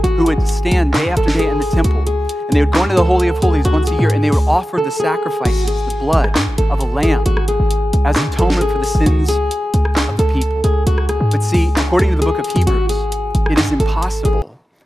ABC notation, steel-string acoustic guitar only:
X:1
M:4/4
L:1/8
Q:1/4=133
K:G#phr
V:1 name="Steel-string acoustic guitar"
F G4 A G2 | F G4 A2 G | F G4 A G2 | F G4 A2 G |
F G4 A G2 | F G4 A2 G | F G4 A G2 | F G4 A2 G |]